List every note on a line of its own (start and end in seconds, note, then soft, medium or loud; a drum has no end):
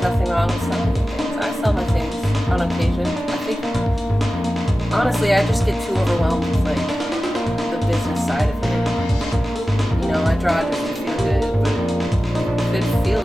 0.00 0.10 A#1 medium
0.00 0.95 G#3 medium
0.00 0.02 A#3 loud
0.00 0.13 A#3 medium
0.00 1.30 D4 loud
0.00 1.18 D#4 medium
0.00 0.60 A#4 medium
0.00 closed hi-hat medium
0.14 kick medium
0.26 closed hi-hat medium
0.37 0.53 G#1 medium
0.49 snare loud
0.49 closed hi-hat medium
0.60 0.89 F2 medium
0.60 0.67 A#4 medium
0.72 0.82 A#3 medium
0.72 snare loud
0.72 closed hi-hat medium
0.84 kick medium
0.95 1.02 G#3 medium
0.95 kick loud
0.95 closed hi-hat medium
1.07 snare soft
1.18 1.29 D#4 medium
1.18 snare loud
1.18 closed hi-hat medium
1.30 1.41 D4 loud
1.42 snare loud
1.42 closed hi-hat medium
1.65 1.81 D2 loud
1.65 kick medium
1.65 closed hi-hat medium
1.77 1.87 A#3 medium
1.77 snare soft
1.88 1.96 A#1 medium
1.88 1.99 A#3 loud
1.88 kick loud
1.88 closed hi-hat medium
2.00 snare soft
2.12 open hi-hat medium
2.23 2.39 G#1 medium
2.23 snare soft
2.35 snare loud
2.35 closed hi-hat medium
2.47 3.10 F2 medium
2.47 2.53 A#4 medium
2.47 kick medium
2.58 2.69 A#3 medium
2.58 closed hi-hat medium
2.70 snare medium
2.81 2.88 G#3 medium
2.81 kick loud
2.81 closed hi-hat medium
3.04 3.15 D#4 loud
3.04 snare soft
3.04 closed hi-hat medium
3.16 3.27 D4 loud
3.16 closed hi-hat soft
3.28 snare loud
3.28 closed hi-hat medium
3.40 snare soft
3.51 closed hi-hat medium
3.63 3.73 A#3 medium
3.63 snare medium
3.74 3.82 A#1 loud
3.74 3.85 A#3 medium
3.74 closed hi-hat medium
3.86 kick medium
3.98 closed hi-hat medium
4.10 4.25 G#1 medium
4.21 snare loud
4.21 closed hi-hat medium
4.33 4.61 F2 medium
4.33 4.39 A#4 medium
4.44 4.55 A#3 medium
4.44 closed hi-hat medium
4.56 snare medium
4.68 4.96 A#1 medium
4.68 4.74 G#3 medium
4.68 kick loud
4.68 closed hi-hat medium
4.80 snare soft
4.91 5.01 D#4 loud
4.91 snare soft
4.91 closed hi-hat medium
5.02 5.54 A#1 medium
5.02 5.13 D4 loud
5.14 snare loud
5.14 closed hi-hat medium
5.37 snare loud
5.37 closed hi-hat medium
5.49 5.59 A#3 loud
5.49 kick medium
5.60 5.68 A#1 medium
5.60 5.71 A#3 loud
5.60 kick loud
5.60 closed hi-hat medium
5.72 snare soft
5.84 open hi-hat medium
5.95 6.11 G#1 loud
5.95 snare soft
6.07 snare loud
6.07 closed hi-hat medium
6.19 6.82 F2 medium
6.19 6.25 A#4 medium
6.19 kick medium
6.30 6.41 A#3 medium
6.30 closed hi-hat medium
6.42 snare medium
6.53 6.60 G#3 medium
6.53 kick loud
6.53 closed hi-hat medium
6.65 snare soft
6.77 6.87 D#4 loud
6.77 snare loud
6.77 closed hi-hat medium
6.88 6.99 D4 loud
6.88 snare loud
6.88 closed hi-hat medium
7.00 snare loud
7.00 closed hi-hat medium
7.12 snare loud
7.12 closed hi-hat medium
7.23 snare loud
7.23 closed hi-hat medium
7.35 7.45 A#3 loud
7.35 snare loud
7.35 closed hi-hat medium
7.47 7.54 A#1 medium
7.47 7.57 A#3 loud
7.47 closed hi-hat medium
7.58 snare loud
7.58 closed hi-hat medium
7.82 7.97 G#1 medium
7.82 closed hi-hat medium
7.93 snare loud
7.93 closed hi-hat medium
8.04 8.33 F2 medium
8.04 8.11 A#4 medium
8.16 8.27 A#3 medium
8.16 closed hi-hat medium
8.28 snare medium
8.39 8.46 G#3 medium
8.39 kick loud
8.39 closed hi-hat medium
8.39 reverse cymbal medium
8.62 8.91 A#1 medium
8.62 8.73 A#3 medium
8.62 snare soft
8.62 closed hi-hat medium
8.74 8.81 A#3 loud
8.86 snare loud
8.86 closed hi-hat medium
8.97 9.09 F2 medium
9.09 9.17 D2 medium
9.09 9.20 D4 medium
9.09 kick medium
9.09 closed hi-hat medium
9.21 9.31 G#3 medium
9.21 snare loud
9.21 closed hi-hat medium
9.32 9.40 A#1 medium
9.32 9.43 A#3 medium
9.32 13.22 A#3 medium
9.32 13.22 F4 medium
9.32 13.22 G#4 medium
9.32 13.22 C5 medium
9.32 13.22 D5 medium
9.32 kick loud
9.32 closed hi-hat medium
9.44 snare soft
9.56 9.73 A#4 medium
9.56 open hi-hat medium
9.67 9.83 G#1 medium
9.67 snare soft
9.79 snare loud
9.79 closed hi-hat medium
9.91 10.54 F2 medium
9.91 9.97 A#4 medium
9.91 kick medium
10.02 10.13 A#3 medium
10.02 10.10 G4 medium
10.02 closed hi-hat medium
10.14 10.21 G4 medium
10.14 snare medium
10.26 10.32 G#3 medium
10.26 kick loud
10.26 closed hi-hat medium
10.49 10.59 D#4 loud
10.49 snare soft
10.49 closed hi-hat medium
10.61 10.72 D4 loud
10.61 closed hi-hat soft
10.72 snare loud
10.72 closed hi-hat medium
10.84 snare soft
10.96 closed hi-hat medium
11.07 11.17 A#3 loud
11.07 snare medium
11.18 11.26 A#1 medium
11.18 11.29 A#3 loud
11.18 11.26 G4 medium
11.18 closed hi-hat medium
11.30 11.38 G4 medium
11.30 kick medium
11.42 11.77 A#4 medium
11.42 closed hi-hat medium
11.54 11.69 G#1 loud
11.65 snare loud
11.65 closed hi-hat medium
11.77 12.05 F2 medium
11.77 11.83 A#4 medium
11.88 11.99 A#3 medium
11.88 closed hi-hat medium
12.00 snare medium
12.12 12.40 A#1 medium
12.12 12.18 G#3 medium
12.12 kick loud
12.12 closed hi-hat medium
12.24 snare soft
12.35 12.45 D#4 loud
12.35 snare soft
12.35 closed hi-hat medium
12.47 12.98 A#1 medium
12.47 12.58 D4 loud
12.58 snare loud
12.58 closed hi-hat medium
12.82 snare loud
12.82 closed hi-hat medium
12.93 13.03 A#3 loud
12.93 kick medium
13.05 13.12 A#1 loud
13.05 13.15 A#3 loud
13.05 kick loud
13.05 closed hi-hat medium
13.16 snare soft